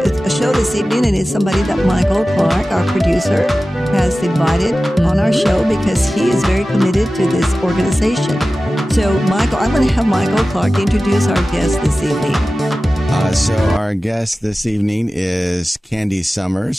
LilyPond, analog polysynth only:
\new Staff \with { instrumentName = "Analog polysynth" } { \time 4/4 \key d \mixolydian \tempo 4 = 122 <a d' fis'>4. r4. <a d' e'>8 <b d' g'>8~ | <b d' g'>8 <b d' g'>8 <b d' a'>8 <b d' g'>8 <b d' g'>8 <b d' g'>8 <b d' g'>4 | <a d' fis'>4. r4. <a d' fis'>4 | <c' e' g'>4. r8 <c' e' fis'>4 <c' e' g'>8 <c' e' fis'>8 |
<a d' fis'>4. r8 <a d' fis'>4 <a d' fis'>8 <b d' g'>8~ | <b d' g'>4 r4 <b d' g'>4 <b d' g'>8 <b d' g'>8 | <a d' fis'>4. r8 <a d' fis'>4 <a d' fis'>8 <a d' e'>8 | }